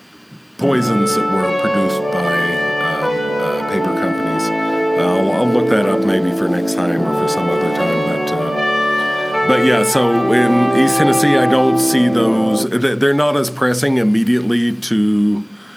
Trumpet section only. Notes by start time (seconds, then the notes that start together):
0.61 A4
1.42 C#5
2.02 D5
2.21 D5
3.01 B4
3.59 A4
3.79 A4
6.99 A4
7.76 C#5
8.36 D5
8.54 D5
9.32 A4
9.92 G4
10.11 G4